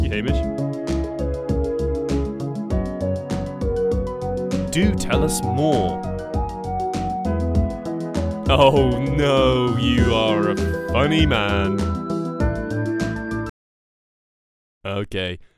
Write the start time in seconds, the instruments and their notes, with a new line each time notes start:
Already playing: fm bass E2, synth arpeggio sound E3, analog synth pad G#3 B3 E4
0.13 synth arpeggio sound G#3, closed hi-hat
0.28 fm bass C#2, analog synth pad C#3 C#4 E4 G#4, synth arpeggio sound E3, grand piano C#4 E4 G#4, soft synth lead E5, kick, closed hi-hat
0.43 synth arpeggio sound G#3, closed hi-hat
0.58 fm bass C#3, synth arpeggio sound C#4, soft synth lead D#5, closed hi-hat
0.73 closed hi-hat
0.88 fm bass C#2, synth arpeggio sound E4, snare, clap, closed hi-hat
1.04 synth arpeggio sound G#4, closed hi-hat
1.19 fm bass C#2, soft synth lead B4, synth arpeggio sound C#5, closed hi-hat
1.34 synth arpeggio sound D#5, closed hi-hat
1.49 fm bass C#2, soft synth lead A#4, synth arpeggio sound C#5, kick, closed hi-hat
1.64 synth arpeggio sound G#4, closed hi-hat
1.79 fm bass C#2, synth arpeggio sound E4, closed hi-hat
1.95 synth arpeggio sound D#4, closed hi-hat
2.10 fm bass C#2, synth arpeggio sound C#4, soft synth lead G#4, snare, clap, closed hi-hat
2.25 synth arpeggio sound G#3, closed hi-hat
2.40 fm bass C#3, synth arpeggio sound E3, closed hi-hat
2.55 synth arpeggio sound G#3, closed hi-hat
2.70 fm bass F#1, analog synth pad C#3 F#3 B3, synth arpeggio sound F#3, grand piano B3 C#4 F#4 C#5, soft synth lead D#5, kick, closed hi-hat
2.85 synth arpeggio sound B3, closed hi-hat
3.01 fm bass F#2, synth arpeggio sound C#4, soft synth lead C#5, closed hi-hat
3.16 closed hi-hat
3.31 fm bass F#1, synth arpeggio sound F#5, snare, clap, closed hi-hat
3.46 synth arpeggio sound B5, closed hi-hat
3.61 fm bass F#1, soft synth lead A#4, synth arpeggio sound C#6, kick, closed hi-hat
3.76 synth arpeggio sound F#6, closed hi-hat
3.92 fm bass F#1, soft synth lead B4, synth arpeggio sound C#6, kick, closed hi-hat
4.07 synth arpeggio sound B5, closed hi-hat
4.22 fm bass F#1, synth arpeggio sound F#5, closed hi-hat
4.37 synth arpeggio sound F#4, closed hi-hat
4.52 fm bass F#1, synth arpeggio sound C#4, soft synth lead C#5, snare, clap, closed hi-hat
4.67 synth arpeggio sound B3, closed hi-hat
4.82 fm bass F#2, synth arpeggio sound F#3, grand piano B3 C#4 F#4 G#4, kick, closed hi-hat
4.98 synth arpeggio sound B3, closed hi-hat
5.13 fm bass F#1, analog synth pad D#3 A#3, synth arpeggio sound F#3, grand piano A#3 D#4 F#4 A#4, soft synth lead G#5, kick, closed hi-hat
5.28 synth arpeggio sound A#3, closed hi-hat
5.43 fm bass F#2, synth arpeggio sound D#4, soft synth lead F#5, closed hi-hat
5.58 closed hi-hat
5.73 fm bass F#1, synth arpeggio sound F#5, snare, clap, closed hi-hat
5.89 synth arpeggio sound A#5, closed hi-hat
6.03 fm bass F#1, soft synth lead D#5, synth arpeggio sound D#6, closed hi-hat
6.19 synth arpeggio sound F#6, closed hi-hat
6.34 fm bass F#1, soft synth lead G#5, synth arpeggio sound D#6, kick, closed hi-hat
6.49 synth arpeggio sound A#5, closed hi-hat
6.64 fm bass F#1, soft synth lead F#5, synth arpeggio sound F#5, closed hi-hat
6.79 synth arpeggio sound F#4, closed hi-hat
6.94 fm bass F#1, synth arpeggio sound D#4, snare, clap, closed hi-hat
7.10 synth arpeggio sound A#3, closed hi-hat
7.25 fm bass E2, analog synth pad E3 G#3 B3, synth arpeggio sound G#3, grand piano B3 E4 G#4 B4, soft synth lead E5, closed hi-hat
7.40 synth arpeggio sound B3, closed hi-hat
7.55 synth arpeggio sound G#3, soft synth lead E5, kick, closed hi-hat
7.70 synth arpeggio sound B3, closed hi-hat
7.85 fm bass E3, synth arpeggio sound E4, soft synth lead D#5, closed hi-hat
8.00 closed hi-hat
8.15 fm bass E2, soft synth lead C#5, synth arpeggio sound G#5, snare, clap, closed hi-hat
8.31 synth arpeggio sound B5, closed hi-hat
8.46 fm bass E2, synth arpeggio sound E6, kick, closed hi-hat
8.61 soft synth lead B4, synth arpeggio sound G#6, closed hi-hat
8.76 fm bass B1, analog synth pad D#3 C#4, grand piano C#4 D#4 F#4 B4, soft synth lead C#5, synth arpeggio sound D#5, kick, closed hi-hat
8.92 synth arpeggio sound C#5, closed hi-hat
9.06 fm bass B1, synth arpeggio sound B4, closed hi-hat
9.22 synth arpeggio sound F#4, closed hi-hat
9.37 fm bass B1, synth arpeggio sound D#4, soft synth lead D#6, closed hi-hat, high tom
9.52 synth arpeggio sound C#4, closed hi-hat
9.67 fm bass B2, synth arpeggio sound B3, mid tom, open hi-hat
9.82 synth arpeggio sound C#4, closed hi-hat, floor tom
9.97 fm bass E2, analog synth pad E3 G3 E4 B4, synth arpeggio sound G3, grand piano B3 E4 F#4 G4 B4, soft synth lead F#6, kick, closed hi-hat, crash
10.13 synth arpeggio sound B3, closed hi-hat
10.28 fm bass E3, synth arpeggio sound E4, soft synth lead G6, closed hi-hat
10.43 synth arpeggio sound F#4, closed hi-hat
10.58 fm bass E2, synth arpeggio sound G4, snare, clap, closed hi-hat
10.73 synth arpeggio sound B4, closed hi-hat
10.88 fm bass E2, synth arpeggio sound E5, closed hi-hat
11.04 synth arpeggio sound F#5, closed hi-hat
11.19 fm bass E2, synth arpeggio sound E5, soft synth lead F#6, kick, closed hi-hat
11.34 synth arpeggio sound B4, closed hi-hat
11.49 fm bass E2, synth arpeggio sound G4, soft synth lead E6, closed hi-hat
11.64 synth arpeggio sound F#4, closed hi-hat
11.79 fm bass E2, synth arpeggio sound E4, soft synth lead E6, snare, clap, closed hi-hat
11.95 synth arpeggio sound B3, closed hi-hat
12.10 fm bass E3, synth arpeggio sound G3, open hi-hat
12.25 synth arpeggio sound B3, closed hi-hat
12.40 fm bass A1, synth arpeggio sound E3, grand piano A3 D4 E4 A4 D5, analog synth pad A3 D4, soft synth lead F#6, kick, closed hi-hat
12.55 synth arpeggio sound A3, closed hi-hat
12.70 fm bass A2, synth arpeggio sound D4, soft synth lead G6, closed hi-hat
12.86 synth arpeggio sound E4, closed hi-hat
13.01 fm bass A1, synth arpeggio sound E5, snare, clap, closed hi-hat
13.16 synth arpeggio sound A5, closed hi-hat
13.31 fm bass A1, synth arpeggio sound D6, closed hi-hat
13.46 synth arpeggio sound E6, closed hi-hat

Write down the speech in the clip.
you, Hamish. Do tell us more. Oh no, you are a funny man. Okay.